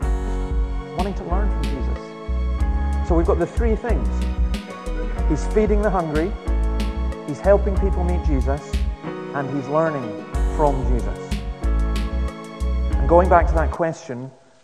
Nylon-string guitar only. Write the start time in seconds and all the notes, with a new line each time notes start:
4.70 C#5
4.86 D#4 B4
5.02 A3 F#4
9.86 C#5
10.02 D#4 B4
10.18 A3 F#4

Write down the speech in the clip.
just wanting to learn from Jesus. So we've got the three things he's feeding the hungry, he's helping people meet Jesus, and he's learning from Jesus. And going back to that question,